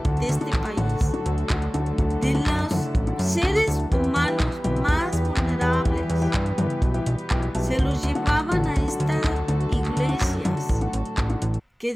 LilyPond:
<<
  \new Staff \with { instrumentName = "Grand piano" } { \time 4/4 \key d \mixolydian \tempo 4 = 124 <d d' fis' a' fis''>8. <d d' fis' a' fis''>8 r16 <d d' fis' a' fis''>8. <d d' fis' a' fis''>16 r8 <d d' fis' a' fis''>16 r16 <d d' fis' a' a''>8 | <d d' fis' a' fis''>8. <d d' fis' a' fis''>8 r16 <d d' fis' a' fis''>8. <d d' fis' a' fis''>16 r8 <d d' fis' a' fis''>16 r16 <d' fis' a' a''>8 | <e e' g' b' g''>8. <e e' g' b' g''>8 r16 <e e' g' b' g''>8. <e e' g' b' g''>16 r8 <e e' g' b' g''>16 r16 <e e' g' b' a''>8 | <e e' g' b' g''>8. <e e' g' b' g''>8 r16 <e e' g' b' g''>8. <e e' g' b' g''>16 r8 <e e' g' b' g''>16 r16 <e' g' b' a''>8 |
<d d' fis' a' fis''>8. <d d' fis' a' fis''>8 r16 <d d' fis' a' fis''>8. <d d' fis' a' fis''>16 r8 <d d' fis' a' fis''>16 r16 <d d' fis' a' a''>8 | <d d' fis' a' fis''>8. <d d' fis' a' fis''>8 r16 <d d' fis' a' fis''>8. <d d' fis' a' fis''>16 r8 <d d' fis' a' a''>16 <d d' fis' a' fis''>16 r8 | }
  \new Staff \with { instrumentName = "String section" } { \time 4/4 \key d \mixolydian << { <d fis a a'>1~ | <d fis a a'>1 | <e g b b'>1~ | <e g b b'>1 |
<d fis a a'>1~ | <d fis a a'>1 | } \\ { fis'1 | e'1 | g'1~ | g'1 |
fis'1~ | fis'1 | } >> }
  \new Staff \with { instrumentName = "Analog synth bass" } { \clef bass \time 4/4 \key d \mixolydian d,8 d,8 a,,8 a,,8 d,8 d,8 d,8 d,8 | d,8 d,8 fis,8 fis,8 a,,8 fis,8 d,8 d,8 | e,8 e,8 b,,8 b,,8 e,8 e,8 e,8 e,8 | e,8 e,8 g,8 g,8 b,,8 b,,8 b,,8 b,,8 |
d,8 d,8 a,,8 a,,8 d,8 d,8 d,8 d,8 | d,8 d,8 fis,8 fis,8 a,,8 a,,8 a,,8 a,,8 | }
  \new DrumStaff \with { instrumentName = "Drums" } \drummode { \time 4/4 <hh bd>16 hh16 hh16 hh16 <hc hh bd>16 hh16 <hh tommh>16 hh16 <hh bd>16 hh16 hh16 hh16 <hc hh bd>16 hh16 hh16 hh16 | <hh bd>16 hh16 hh16 hh16 <hc hh bd>16 hh16 <hh tommh>16 hh16 <hh bd>16 hh16 hh16 hh16 <hc hh bd>16 hh16 hh16 hh16 | <hh bd>16 hh16 hh16 hh16 <hc hh bd>16 hh16 <hh tommh>16 hh16 <hh bd>16 hh16 hh16 hh16 <hc hh bd>16 hh16 hh16 hh16 | <hh bd>16 hh16 hh16 hh16 <hc hh bd>16 hh16 <hh tommh>16 hh16 <hh bd>16 hh16 hh16 hh16 <hc hh bd>16 hh16 hh16 hh16 |
<hh bd>16 hh16 hh16 hh16 <hc hh bd>16 hh16 <hh tommh>16 hh16 <hh bd>16 hh16 hh16 hh16 <hc hh bd>16 hh16 hh16 hh16 | <hh bd>16 <hc hh>16 hh16 hh16 <hc hh bd>16 hh16 <hh tommh>16 hh16 <hh bd>16 hh16 hh16 hh16 <hc hh bd>16 hh16 hh16 hh16 | }
>>